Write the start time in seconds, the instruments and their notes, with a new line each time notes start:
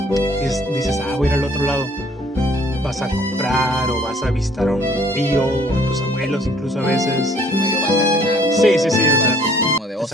0.09 upright bass G1, nylon-string guitar G3 D4 G4 B4, violin section E5
0.33 violin section F5
0.46 nylon-string guitar G3 D4 G4 B4, violin section E5
0.66 nylon-string guitar D4 G4 B4
0.70 violin section E5
0.83 upright bass D2, nylon-string guitar G3 D4 G4 B4
0.88 violin section G5
1.04 nylon-string guitar D4 G4 B4, violin section G5
1.20 upright bass D2, nylon-string guitar D3 A3 D4 F4 A4
1.25 violin section A5
1.47 violin section A5
1.58 nylon-string guitar A3 D4 F4 A4
1.80 nylon-string guitar D4 F4 A4
1.97 upright bass A1, nylon-string guitar A3 D4 F4 A4
2.19 nylon-string guitar D4 F4 A4
2.35 upright bass C2, nylon-string guitar C3 E3 G3 C4 E4 C5, violin section G5
2.57 violin section A5
2.74 nylon-string guitar G3 C4 E4 C5, violin section G5
2.95 nylon-string guitar G3 C4 E4 C5, violin section G5
3.11 upright bass G2, nylon-string guitar G3 C4 E4 C5, violin section B5
3.31 nylon-string guitar G3 C4 E4 C5, violin section B5
3.48 upright bass D2, nylon-string guitar D3 A3 C4 F#4 C5, violin section C6
3.71 violin section C6
3.86 nylon-string guitar A3 C4 F#4 C5
4.07 nylon-string guitar C4 F#4 C5
4.23 upright bass A1, nylon-string guitar A3 C4 F#4 C5
4.58 upright bass G1, nylon-string guitar G3 D4 G4 B4
4.81 violin section E5
4.94 nylon-string guitar G3 D4 G4 B4, violin section F5
5.14 nylon-string guitar D4 G4 B4
5.25 violin section E5
5.31 upright bass D2, nylon-string guitar G3 D4 G4 B4, violin section B4
5.51 nylon-string guitar D4 G4 B4
5.68 upright bass C2, nylon-string guitar C3 E3 G3 C4 E4 C5, violin section C5
6.05 nylon-string guitar G3 C4 E4 C5
6.27 nylon-string guitar G3 C4 E4 C5
6.44 upright bass G2, nylon-string guitar G3 C4 E4 C5
6.65 nylon-string guitar G3 C4 E4 C5
6.82 nylon-string guitar F3 G3 C4 F4 A4, violin section F5
7.17 nylon-string guitar G3 C4 F4 A4
7.36 nylon-string guitar C4 F4 A4, violin section G5 A5
7.44 violin section G5
7.51 nylon-string guitar G3 C4 F4 A4, violin section A5
7.72 nylon-string guitar C4 F4 A4
7.87 nylon-string guitar E3 G#3 D4 E4 B4, violin section G#5
8.22 nylon-string guitar G#3 D4 E4 B4, violin section E5
8.42 nylon-string guitar D4 E4 B4
8.57 nylon-string guitar G#3 D4 E4 B4
8.91 nylon-string guitar A2 E3 A3 C4 E4 A4, violin section A5
9.26 nylon-string guitar A3 C4 E4 A4
9.42 nylon-string guitar A3 C4 E4 A4, violin section A#5 C6
9.60 nylon-string guitar A3 C4 E4 A4, violin section C6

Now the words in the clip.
dices, ah, voy a ir al otro lado. Vas a comprar o vas a visitar a un tío o a tus abuelos incluso a veces. Medio vacacionar, ¿no? Sí, sí, sí, o sea, como de ocio.